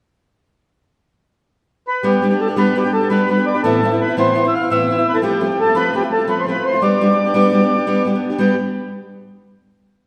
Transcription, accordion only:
1.88 B4
2.04 G4
2.40 A4
2.58 B4
2.78 G4
2.93 A4
3.11 B4
3.31 B4
3.47 D5
3.54 B4
3.63 A4
4.01 B4
4.20 C5
4.48 E5
4.55 F5
4.71 E5
5.09 B4
5.15 A4
5.23 G4
5.60 A4
5.76 B4
5.96 G4
6.12 A4
6.30 B4
6.40 C5
6.49 B4
6.66 C5
6.82 D5
8.39 G5

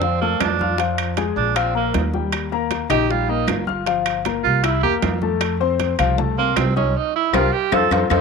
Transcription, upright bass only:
Already playing: F2
0.40 F2
1.36 A#1
1.94 D#2
2.90 A#1
3.48 G1
4.45 C2
4.83 E2
5.03 F2
5.99 C2
6.57 C2
7.33 C2
7.72 F2
7.91 F2
8.11 F2

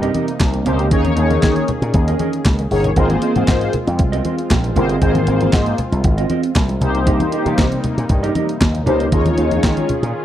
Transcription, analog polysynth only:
0.66 A#3 D#4 G4 C5
0.92 A#3 D#4 G#4 C#5
2.71 A#3 D#4 G#4 C#5
2.96 A#3 F4 G#4 C5
4.76 A#3 F4 G#4 C5
5.01 A#3 F4 G#4 C5
6.81 A#3 D#4 G4 C5
8.86 A#3 D#4 G4 C5
9.12 G#3 D#4 F4 C#5

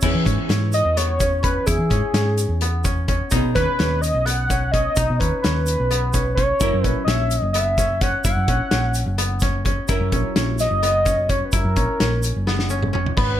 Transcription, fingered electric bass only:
0.03 E2
0.15 E3
0.26 G#2
0.49 G#2
0.85 E2
1.68 E2
1.78 E3
1.91 G#2
2.14 G#2
2.49 E2
3.32 B1
3.43 B2
3.56 D#2
3.80 D#2
4.14 B1
4.97 B1
5.10 B2
5.21 D#2
5.45 D#2
5.80 B1
6.61 F#1
6.73 F#2
6.84 A#1
7.07 A#1
7.42 F#1
8.25 F#1
8.37 F#2
8.48 A#1
8.72 A#1
9.06 F#1
9.89 F#1
10.00 F#2
10.13 A#1
10.36 A#1
10.71 F#1
11.53 F#1
11.65 F#2
11.76 A#1
12.00 A#1
12.36 F#1
13.18 G#1

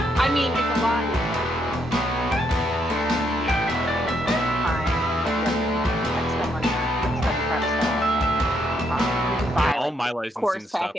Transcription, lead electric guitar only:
Already playing: A4
0.17 A4
0.55 A4
2.32 A5
3.48 G5
3.68 E5
3.88 D5
4.08 E5
4.27 E5
6.64 A5
7.22 E5
7.63 D5
8.02 E5
8.23 E5

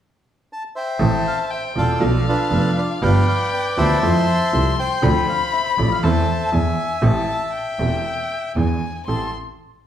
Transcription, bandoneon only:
0.53 A5
0.76 C5 E5 G5
1.27 F5
1.53 E5
1.77 F4 A4 D5
2.28 D4 F4 B4
2.78 D5
3.02 B4 D5 F5
3.28 F5
3.54 G5
3.78 C5 E5 A5
4.54 A5
4.79 C5 G5
5.29 F5
5.53 E5
5.78 D5
5.92 F5
6.04 A4 C5 E5
9.09 A5

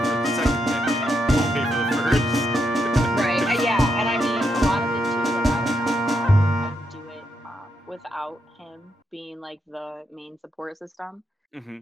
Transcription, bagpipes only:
Already playing: A#2 A#3 F4 D5
0.25 D#5
0.46 F5
0.84 D#5 G5
1.03 F5
1.07 D5
1.29 F5
1.65 G#5
1.71 G5
1.88 F5 A5
2.07 G5
2.12 D#5
2.55 D5
2.96 A#4
3.18 D5
3.46 G5
3.50 F5
3.59 D#5
4.16 F5
4.20 D5
4.37 C5 F5
4.63 A#4
6.25 A#4 C5

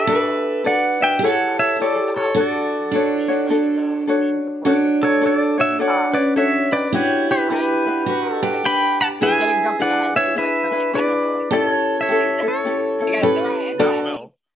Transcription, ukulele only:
0.07 D4 F#4 A4 D5
0.64 D4 F#4 A4 D5
1.01 D4 F#4 D5
1.23 E4 G4 A4 C#5
1.80 E4 G4 A4 C#5
2.35 D4 F#4 A4
2.94 D4 F#4 A4 C#5
3.28 D4 F#4 C#5
3.50 D4 F#4 A4
4.07 D4 F#4 A4 C#5
4.65 D4 F#4 A4 C#5
5.21 D4 F#4 A4 C#5
5.58 D4 F#4 C#5
5.79 D4 F#4 A4 C#5
6.15 D4 F#4 C#5
6.36 D4 F#4 A4 C#5
6.93 D4 F#4 G4 B4
7.50 D4 F#4 G4 B4
7.87 D4 F#4 B4
8.08 D4 F#4 G4 B4
8.42 D4 F#4 B4
8.64 D4 G4 B4
9.21 D4 E4 G#4 B4
9.80 D4 E4 G#4 B4
10.15 D4 E4 B4
10.36 D4 E4 G#4 B4
10.72 D4 E4 B4
10.94 D4 E4 G#4 B4
11.51 C#4 E4 G4 A4
12.09 C#4 E4 G4 A4
12.43 C#4 E4 A4
12.65 C#4 E4 G4 A4
13.00 C#4 E4 A4
13.21 C#4 E4 G4 A4
13.79 D4 F#4 A4 D5

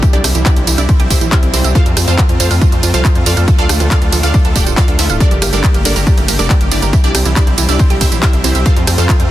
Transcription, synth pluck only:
0.02 G4
0.13 D4 E4 G4 D5
0.24 G4
0.35 G4
0.45 D4 E4 G4 D5
0.56 G4
0.67 G4
0.78 D4 E4 G4 D5
0.89 G4
1.00 G4
1.10 E4 G4 C5 E5
1.21 G4
1.32 E4 G4 C5 E5
1.43 G4
1.54 C4 E4 G4 C5
1.65 G4
1.75 F4 A4 C5 F5
1.86 F4
1.97 F4
2.08 F4 A4 C5 F5
2.29 F4
2.40 F4 A4 C5 F5
2.51 F4
2.62 F4
2.83 F4
2.94 F4 A4 C5 F5
3.05 F4
3.16 F4
3.26 F4 A4 D5 F5
3.37 A4
3.48 A4
3.59 F4 A4 D5 F5
3.69 A4
3.80 A4
3.91 F4 A4 D5 F5
4.02 A4
4.12 A4
4.23 F4 A4 D5 F5
4.34 A4
4.45 A4
4.56 G4 A4 D5 G5
4.67 A4
4.78 F4 A4 D5 F5
4.88 A4
4.99 E4 F4 A4 E5
5.10 A4
5.21 D4 A4 A#4 D5
5.32 G4
5.42 G4
5.53 D4 A4 A#4 D5
5.64 G4
5.75 G4
5.85 D4 A4 A#4 D5
5.96 G4
6.07 G4
6.28 G4
6.39 D4 A4 A#4 D5
6.50 G4
6.61 G4
6.72 D4 E4 G4 D5
6.82 G4
6.93 G4
7.04 D4 E4 G4 D5
7.15 G4
7.26 G4
7.36 D4 E4 G4 D5
7.47 G4
7.58 G4
7.69 D4 E4 G4 D5
7.80 G4
7.90 G4
8.01 E4 G4 C5 E5
8.12 G4
8.23 E4 G4 C5 E5
8.34 G4
8.44 C4 E4 G4 C5
8.55 G4
8.66 F4 A4 C5 F5
8.77 F4
8.87 F4
8.98 F4 A4 C5 F5
9.09 F4
9.20 F4

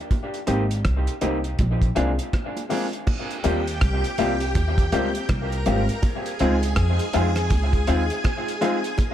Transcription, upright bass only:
0.48 G#1
0.85 C2
1.22 C2
1.59 A#1
1.97 C2
3.45 D#2
3.82 C2
4.18 C2
4.56 D#2
4.92 C#2
5.29 C2
5.67 G#1
6.41 C#2
6.78 F2
7.15 F2
7.51 C#2
7.89 D#2

